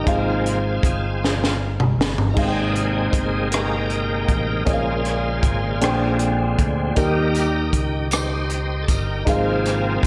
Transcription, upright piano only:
0.04 1.18 G#3 soft
0.04 2.32 D#4 medium
0.04 2.32 G#4 soft
0.04 2.33 C5 soft
0.08 2.34 F5 medium
2.34 3.48 G#3 soft
2.34 4.61 D#4 medium
2.34 4.62 G#4 soft
2.34 4.63 C5 soft
2.38 2.44 F5 soft
2.45 4.67 G5 medium
4.65 5.77 A#2 medium
4.65 5.81 C#4 soft
4.65 5.80 G#4 soft
4.65 5.82 A#4 soft
4.65 4.73 D#5 soft
4.73 5.85 F5 medium
5.81 6.93 A#2 medium
5.81 6.96 D4 medium
5.81 6.97 G#4 medium
5.81 6.97 C5 medium
5.81 6.97 G5 medium
6.95 8.08 D#3 medium
6.95 9.22 D#4 medium
6.95 9.23 G4 soft
6.95 9.23 A#4 soft
7.00 9.24 G5 medium
9.25 10.06 G#3 medium
9.25 10.06 D#4 medium
9.25 10.06 G#4 soft
9.25 9.34 A#4 soft
9.25 10.06 F5 medium
9.34 10.06 C5 soft

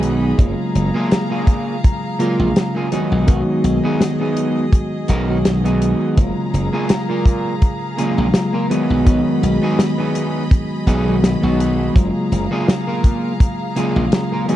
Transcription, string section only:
0.00 2.88 G#4 medium
0.00 0.36 D#5 medium
0.00 0.36 B5 medium
0.39 2.90 F5 medium
0.39 2.90 A#5 medium
2.92 6.14 G#4 medium
2.92 6.14 D#5 medium
6.17 8.68 G#4 medium
6.17 8.68 F5 medium
6.17 8.68 A#5 medium
8.70 14.55 G#4 medium
8.70 11.92 D#5 medium
8.70 11.93 B5 medium
11.96 14.46 F5 medium
11.96 14.46 A#5 medium
14.48 14.55 D#5 medium
14.48 14.55 B5 medium

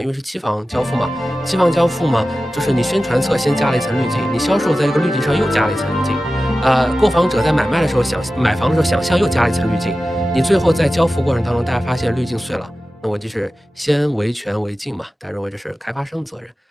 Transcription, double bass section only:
0.72 1.13 F1 soft
1.18 1.59 F1 soft
1.64 2.05 F1 soft
2.11 2.51 F1 soft
2.56 2.96 A1 medium
3.01 3.41 A1 medium
3.46 3.87 A1 medium
3.92 4.33 A1 medium
4.37 4.78 D2 medium
4.83 5.24 D2 medium
5.29 5.71 G1 medium
5.77 6.19 G1 medium
6.24 6.67 C2 medium
6.73 7.17 C2 medium
7.23 7.68 C2 medium
7.73 8.21 C2 soft
8.27 12.07 F2 medium

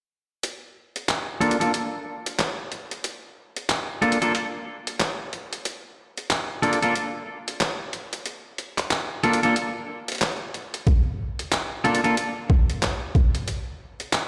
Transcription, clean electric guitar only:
1.41 1.56 A#3 medium
1.41 1.56 D4 medium
1.41 1.56 F4 medium
1.41 1.56 A4 medium
1.60 1.71 A#3 medium
1.60 1.71 D4 medium
1.60 1.71 F4 medium
1.60 1.71 A4 medium
4.02 4.17 A#3 medium
4.02 4.17 D4 medium
4.02 4.17 F4 medium
4.02 4.17 A4 medium
4.22 4.32 A#3 medium
4.22 4.32 D4 medium
4.22 4.32 F4 medium
4.22 4.32 A4 medium
6.62 6.78 A#3 medium
6.62 6.78 D4 medium
6.62 6.78 F4 medium
6.62 6.78 A4 medium
6.82 6.93 A#3 medium
6.82 6.93 D4 medium
6.82 6.93 F4 medium
6.82 6.93 A4 medium
9.24 9.39 A#3 medium
9.24 9.39 D4 medium
9.24 9.39 F4 medium
9.24 9.39 A4 loud
9.43 9.54 A#3 medium
9.43 9.54 D4 medium
9.43 9.54 F4 medium
9.43 9.54 A4 medium
11.84 12.00 A#3 medium
11.84 12.00 D4 medium
11.84 12.00 F4 medium
11.84 12.00 A4 medium
12.04 12.15 A#3 medium
12.04 12.15 D4 medium
12.04 12.15 F4 medium
12.04 12.14 A4 medium

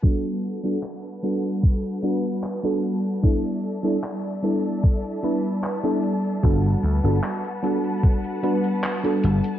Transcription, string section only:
0.03 3.20 G3 medium
0.03 3.20 B4 medium
0.03 3.20 F#5 medium
0.03 9.59 A5 medium
3.23 9.59 G3 medium
3.23 6.40 D5 medium
3.23 6.40 E5 medium
6.43 9.59 B4 medium
6.43 9.59 F#5 medium

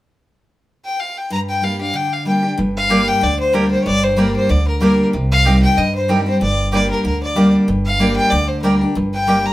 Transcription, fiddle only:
0.85 1.01 G5 medium
1.00 1.19 F5 medium
1.18 1.31 G5 medium
1.32 1.40 A#5 loud
1.49 1.66 G5 medium
1.64 1.81 F5 medium
1.82 1.97 F5 medium
1.96 2.15 G5 medium
2.13 2.27 F5 medium
2.27 2.50 G5 medium
2.76 3.10 F5 loud
3.08 3.25 G5 loud
3.24 3.39 D5 loud
3.40 3.55 C5 medium
3.54 3.71 A#4 medium
3.71 3.84 C5 medium
3.83 3.87 C#5 medium
3.83 4.05 D5 loud
4.04 4.20 C5 medium
4.18 4.35 A#4 medium
4.36 4.51 C5 medium
4.50 4.67 D5 medium
4.68 4.81 A#4 medium
4.82 5.05 A#4 medium
5.32 5.61 F5 loud
5.62 5.79 G5 loud
5.78 5.95 D#5 medium
5.95 6.12 C5 medium
6.10 6.27 A#4 medium
6.28 6.41 C5 medium
6.41 6.71 D5 medium
6.74 6.89 D5 medium
6.90 7.04 A#4 medium
7.05 7.21 A#4 medium
7.23 7.52 D5 medium
7.85 8.15 F5 loud
8.16 8.32 G5 loud
8.30 8.49 D5 loud
8.47 8.62 C5 medium
8.62 8.79 A#4 medium
9.13 9.47 G5 loud
9.46 9.53 A#5 loud

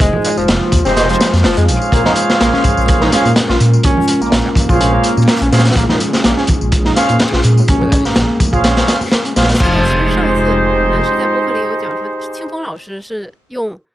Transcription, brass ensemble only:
0.85 1.30 D#4 medium
0.85 1.30 G4 medium
0.85 1.30 G#4 medium
0.85 1.30 C5 medium
1.57 3.10 G#4 medium
1.57 3.10 C5 medium
1.57 3.10 C#5 medium
1.57 3.10 F5 medium
3.12 3.30 G#4 loud
3.12 3.30 C5 medium
3.12 3.30 C#5 medium
3.12 3.30 F5 loud
4.69 5.14 G#4 medium
4.69 5.14 C5 medium
4.69 5.14 C#5 medium
4.69 5.14 F5 loud
5.52 5.64 G#4 medium
5.52 5.64 C5 medium
5.52 5.64 C#5 medium
5.52 5.64 F5 medium
6.96 7.14 G#4 loud
6.96 7.14 C5 medium
6.96 7.14 C#5 medium
6.96 7.14 F5 loud
8.53 8.98 G#4 medium
8.53 8.98 C5 medium
8.53 8.98 C#5 medium
8.53 8.98 F5 medium
9.36 9.48 G#4 medium
9.36 9.48 C5 medium
9.36 9.48 C#5 medium
9.36 9.48 F5 medium
9.60 12.69 D#4 medium
9.60 12.69 G4 medium
9.60 12.69 G#4 medium
9.60 12.69 C5 medium

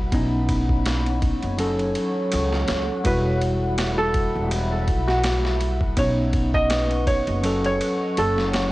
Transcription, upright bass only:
0.13 1.28 B1 medium
1.43 1.93 F#1 medium
2.33 2.65 C#2 loud
2.69 2.87 C#2 medium
3.05 4.31 E1 loud
4.35 4.85 E1 medium
4.88 5.95 B1 medium
5.97 7.13 B1 medium
7.27 7.77 F#1 medium
8.18 8.71 F#1 loud

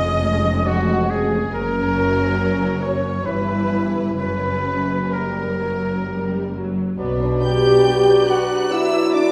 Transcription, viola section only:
0.00 1.50 G#3 medium
0.00 1.50 C#4 medium
1.55 3.23 F#3 medium
1.55 3.23 C#4 medium
3.26 4.16 E3 soft
3.26 4.18 E4 soft
4.18 5.14 F#3 soft
4.18 5.12 C#4 medium
5.13 5.57 G3 medium
5.61 6.07 F#3 soft
6.07 6.54 G3 medium
6.54 6.99 F#3 soft
7.44 8.27 G4 medium
8.30 8.73 F#4 medium
8.74 9.16 E4 medium
9.16 9.31 D4 medium

